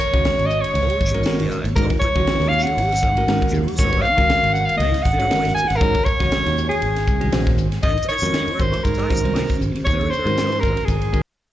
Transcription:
Already playing: C#5
0.00 hi-hat pedal
0.13 C#2 D#3 G#3 C#4 F#4 C#5, kick, ride
0.25 muted fretless electric bass stroke, snare, ride
0.39 G#1, ride
0.46 D#5, hi-hat pedal
0.61 C#5, ride
0.74 C#2, ride
0.90 ride
1.01 G#1, kick, hi-hat pedal
1.14 D#3 G#3 C#4 F#4 A#4, ride
1.26 D#3 G#3 C#4 F#4 A#4, snare, ride
1.40 G#1, ride
1.51 muted fretless electric bass stroke, hi-hat pedal
1.64 G#1, ride
1.75 G#2 D#3 G#3 C#4 F#4 A#4, kick, ride
1.90 kick, ride
2.00 C#5, muted fretless electric bass stroke, kick, hi-hat pedal
2.15 F#1 D#3 G#3 C#4 F#4 C#5, kick, ride
2.27 muted fretless electric bass stroke, snare, ride
2.40 D#2, snare, ride
2.48 F5, hi-hat pedal
2.63 F#5
2.67 ride
2.77 G#1, ride
2.92 snare, ride
3.03 kick, hi-hat pedal
3.17 D#3 G#3 C#4 F#4 A#4, ride
3.27 G#2 D#3 G#3 C#4 F#4 A#4, snare, ride
3.42 kick, ride
3.52 D#2, hi-hat pedal
3.66 muted fretless electric bass stroke, ride
3.78 G#1 D#3 G#3 C#4 F#4 A#4 C#5, kick, ride
3.93 kick, ride
4.02 F5, hi-hat pedal
4.17 C#2 D#3 G#3 C#4 F#4 A#4, kick, snare, ride
4.29 muted fretless electric bass stroke, snare, ride
4.43 G#1, ride
4.53 F#5, hi-hat pedal
4.65 F5
4.69 ride
4.77 C#2 D#5, ride
4.94 snare, ride
5.03 G#1 F#5, kick, snare, hi-hat pedal
5.19 D#3 G#3 C#4 F#4 C#5, ride
5.30 D#3 G#3 C#4 F#4 A#4, snare, ride
5.44 G#1, snare, ride
5.54 G#5, muted fretless electric bass stroke, hi-hat pedal
5.68 G#1 F#5, snare, ride
5.76 A#4
5.81 G#2 D#3 G#3 C#4 F#4 C#5, kick, ride
5.94 kick, ride
6.04 C#5, muted fretless electric bass stroke, kick, hi-hat pedal
6.20 F#1 D#3 G#3 C#4 F#4 C#5, kick, snare, ride
6.32 muted fretless electric bass stroke, snare, ride
6.46 D#2, snare, ride
6.58 hi-hat pedal
6.69 G#4, ride
6.82 G#1, ride
6.96 snare, ride
7.07 C2, kick, hi-hat pedal
7.21 D#3 G#3 C#4 F#4 G#4, ride
7.32 A#1 D#3 G#3 C#4 F#4 C5, snare, ride
7.47 kick, snare, ride
7.57 G#1, hi-hat pedal
7.72 snare, ride
7.83 G#1 D#5, kick, hi-hat pedal, ride
7.97 ride
8.09 C#5, muted fretless electric bass stroke, hi-hat pedal
8.22 F2 D#3 G#3 C#4 F#4 A#4, ride
8.34 snare, hi-hat pedal, ride
8.48 muted fretless electric bass stroke, ride
8.58 G#1 D#3 G#3 C#4 F#4 A#4 C5, kick, hi-hat pedal
8.73 ride
8.84 G#2 A#4, kick, hi-hat pedal, ride
8.99 ride
9.09 D#3 G#3 C#4 F#4 C5, kick, hi-hat pedal
9.23 C2 D#3 G#3 C#4 F#4 C5, ride
9.36 snare, hi-hat pedal, ride
9.50 muted fretless electric bass stroke, kick, ride
9.61 G#1, hi-hat pedal
9.75 muted fretless electric bass stroke, ride
9.85 D#2 C#5, kick, hi-hat pedal, ride
10.01 ride
10.10 C5, muted fretless electric bass stroke, hi-hat pedal
10.25 G#2 D#3 G#3 C#4 F#4 A#4, ride
10.38 snare, hi-hat pedal, ride
10.52 ride
10.60 G#1 D#3 G#3 C#4 F#4 A#4, kick, hi-hat pedal
10.77 ride
10.85 G#1 G#4, kick, hi-hat pedal, ride
11.02 ride
11.13 D#3 G#3 C#4 F#4 A#4, kick, hi-hat pedal

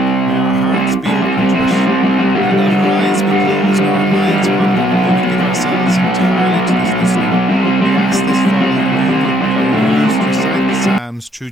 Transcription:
Already playing: C3 G3 C4
0.72 C3 G3 C4
1.06 C3 G3 C4
1.21 C3 G3 C4
1.37 C3 G3 C4
1.54 C3 G3 C4
1.70 C3 G3 C4
1.86 C3 G3 C4
2.02 C3 G3 C4
2.19 C3 G3 C4
2.35 G2 D3 G3
2.51 G2 D3 G3
2.67 G2 D3 G3
2.83 G2 D3 G3
2.99 G2 D3 G3
3.15 G2 D3 G3
3.31 G2 D3 G3
3.47 G2 D3 G3
3.63 G2 D3 G3
3.78 G2 D3 G3
3.94 G2 D3 G3
4.11 G2 D3 G3
4.27 G2 D3 G3
4.43 G2 D3 G3
4.60 G2 D3 G3
4.75 B2 F#3 B3
4.92 B2 F#3 B3
5.07 B2 F#3 B3
5.24 B2 F#3 B3
5.39 B2 F#3 B3
5.55 B2 F#3 B3
5.71 B2 F#3 B3
5.87 B2 F#3 B3
6.04 B2 F#3 B3
6.20 B2 F#3 B3
6.36 B2 F#3 B3
6.52 B2 F#3 B3
6.68 B2 F#3 B3
6.84 B2 F#3 B3
7.00 B2 F#3 B3
7.16 B2 F#3 B3
7.32 B2 F#3 B3
7.49 C3 G3 C4
7.65 C3 G3 C4
7.80 C3 G3 C4
7.97 C3 G3 C4
8.12 C3 G3 C4
8.28 C3 G3 C4
8.44 C3 G3 C4
8.60 C3 G3 C4
8.77 C3 G3 C4
8.93 C3 G3 C4
9.09 C3 G3 C4
9.25 C3 G3 C4
9.40 C3 G3 C4
9.56 C3 G3 C4
9.72 D2 A2 D3
9.88 D2 A2 D3
10.05 C3 G3 C4
10.21 C3 G3 C4
10.38 C3 G3 C4
10.53 C3 G3 C4
10.69 C3 G3 C4
10.85 C3 G3 C4

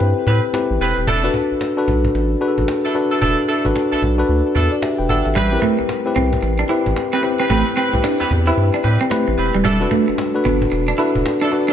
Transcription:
Already playing: C4 E4 G4 A4 B4
0.00 G2, cajon slap
0.17 cajon slap
0.27 A2 C4 G4 B4, cajon bass
0.44 cajon slap
0.53 C4 E4 G4 B4, cajon slap
0.71 A1, cajon slap
0.81 E1 C4 G4 B4, cajon slap
0.98 D#1, cajon slap
1.07 E1 D4 E4 A4, cajon bass
1.24 D4 F#4 A4 B4, cajon slap
1.34 cajon bass
1.51 B1, cajon slap
1.61 cajon slap
1.77 D4 F#4 A4 B4, cajon slap
1.88 B1, cajon bass
2.04 cajon bass
2.15 A1, cajon slap
2.32 cajon slap
2.41 D4 F#4 G#4 B4, cajon slap
2.48 A4
2.58 A1, cajon bass
2.68 cajon slap
2.84 D4 E4 A4, cajon slap
2.95 D4 F#4 A4 B4, cajon slap
3.11 D4 E4 A4, cajon slap
3.21 E1 D4 E4 A4, cajon bass
3.39 cajon slap
3.48 D4 E4 A4, cajon slap
3.65 A1 D4 F#4 A4 B4, cajon bass
3.76 cajon slap
3.91 B1 D4 E4 A4, cajon slap
4.02 B1, cajon bass
4.18 D4 F#4 A4 B4, cajon slap
4.29 D2, cajon slap
4.46 cajon slap
4.55 E2 D4 E4 A4 B4, cajon bass
4.72 F#4 D5, cajon slap
4.82 G4 E5, cajon slap
4.99 E1 B4 G5, cajon slap
5.09 G1 D4 E4 A4 F#5, cajon bass
5.25 G#1 G4 E5, cajon slap
5.35 A1 G3 C4 G4 B4, cajon bass
5.52 C4 E4 G4 A#4
5.60 A3 B4, cajon bass
5.79 C2, muted clean electric guitar stroke, cajon slap
5.89 cajon slap
6.06 C4 E4 G4 B4, cajon slap
6.16 C2 C4, cajon bass
6.33 cajon bass
6.43 A1, muted clean electric guitar stroke, cajon slap
6.59 D4, cajon slap
6.69 C4 E4 G4 B4, cajon slap
6.86 A1, cajon bass
6.96 cajon slap
7.13 C4 G4 B4, cajon slap
7.23 C4 E4 G4 B4, muted clean electric guitar stroke, cajon slap
7.39 C4 G4 B4, cajon slap
7.50 A1 A3 C4 G4 B4, cajon bass
7.67 muted clean electric guitar stroke, cajon slap
7.76 C4 G4 B4, cajon slap
7.93 C2 C4 E4 G4 B4, cajon bass
8.04 D4, cajon slap
8.20 E2 C4 G4 B4, muted clean electric guitar stroke, cajon slap
8.31 E2, cajon bass
8.47 C4 E4 G4 B4
8.57 G2, cajon slap
8.74 D4, cajon slap
8.84 A2 C4 G4 B4, muted clean electric guitar stroke, cajon bass
9.01 C4, cajon slap
9.10 A3 C4 E4 G4 B4, cajon slap
9.28 A1, muted clean electric guitar stroke, cajon slap
9.37 E1 C4 G4 B4, cajon slap
9.54 D#1 G3, cajon slap
9.64 E1 G3 D4 E4 A4, cajon bass
9.80 D4 F#4 A4 B4, cajon slap
9.91 A3, cajon bass
10.08 G1, muted clean electric guitar stroke, cajon slap
10.18 cajon slap
10.34 D4 F#4 A4 B4, cajon slap
10.45 G1 B3, cajon bass
10.62 cajon bass
10.72 E1, muted clean electric guitar stroke, cajon slap
10.88 D4, cajon slap
10.98 D4 E4 F#4 A4 B4, cajon slap
11.15 E1, cajon bass
11.26 cajon slap
11.41 D4 E4 A4, cajon slap
11.52 D4 F#4 A4 B4, muted clean electric guitar stroke, cajon slap
11.68 D4 E4 A4, cajon slap

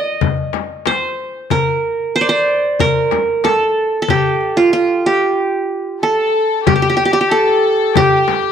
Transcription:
Already playing: D#5
0.21 frame drum, darbuka dum
0.37 darbuka ka
0.53 darbuka tek, frame drum
0.86 C5, darbuka tek, frame drum
1.50 A#4, darbuka dum, frame drum
2.16 C5
2.21 D5
2.29 C5
2.47 darbuka ka
2.79 A#4, darbuka dum, frame drum
2.96 darbuka ka
3.11 darbuka tek, frame drum
3.44 A4, darbuka tek, frame drum
4.02 A4
4.08 G4, darbuka dum, frame drum
4.25 darbuka ka
4.40 darbuka ka
4.56 F4, darbuka ka
4.73 F4
5.06 G4
5.21 darbuka ka
6.03 A4
6.67 G4, darbuka dum, frame drum
6.76 G4
6.82 G4
6.90 G4
6.97 G4, darbuka ka
7.05 G4
7.13 G4
7.21 G4
7.31 A4
7.95 G4, darbuka dum, frame drum
8.12 darbuka ka
8.28 darbuka tek, frame drum

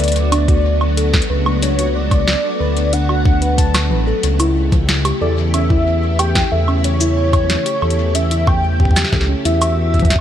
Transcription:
Already playing: F#3 A3 B3 D4 F#4
0.00 D2 B4 D5, closed hi-hat
0.08 closed hi-hat
0.12 closed hi-hat
0.16 closed hi-hat
0.32 D4, closed hi-hat, high woodblock
0.48 F#4, kick, closed hi-hat
0.81 high woodblock
0.97 A4, closed hi-hat
1.14 kick, snare
1.22 closed hi-hat
1.30 C#2 B4
1.46 D4, high woodblock
1.62 D4 C#5, closed hi-hat
1.79 F#4, closed hi-hat
1.95 D5
2.11 kick, closed hi-hat, high woodblock
2.28 snare
2.44 A4
2.60 D2 B4
2.77 closed hi-hat
2.93 D4 F#5, closed hi-hat
3.09 F#4, high woodblock
3.25 D4, kick
3.42 B4, closed hi-hat
3.58 A5, kick, closed hi-hat
3.75 snare, closed hi-hat, cabasa, high woodblock
3.91 A1 B4, low conga
4.07 A4
4.23 C#2 C#3 C#4 E4 G4, closed hi-hat
4.40 E4, closed hi-hat, cabasa, high woodblock
4.72 kick, closed hi-hat, low conga
4.89 snare, closed hi-hat
5.05 G4, closed hi-hat, high woodblock
5.21 E2 A4 D5
5.54 C#4 E5, closed hi-hat, high woodblock
5.70 E4, kick
6.19 G4 G5, closed hi-hat, high woodblock
6.35 kick, snare, closed hi-hat
6.52 E2 A4 E5
6.68 C#4, high woodblock
6.84 C#4 C#5, closed hi-hat
7.01 E4, closed hi-hat, cabasa
7.33 kick, closed hi-hat, low conga, high woodblock
7.44 low conga
7.50 snare, closed hi-hat
7.55 low conga
7.66 G4, closed hi-hat
7.82 E2 A4, high woodblock
7.90 closed hi-hat
8.15 C#4 E5, closed hi-hat
8.31 E4, closed hi-hat
8.47 G5, kick, high woodblock
8.80 G4, kick
8.85 kick
8.91 kick
8.96 snare, closed hi-hat, cabasa, high woodblock
9.04 snare
9.13 C#2 A4, kick, snare, low conga
9.21 snare
9.29 C#4
9.45 E2 E3 B3 E4 F#4 E5, closed hi-hat
9.62 F#4, closed hi-hat, cabasa, high woodblock
9.94 kick, closed hi-hat
9.99 kick, closed hi-hat, low conga
10.05 kick, closed hi-hat
10.10 kick, snare, closed hi-hat
10.16 kick

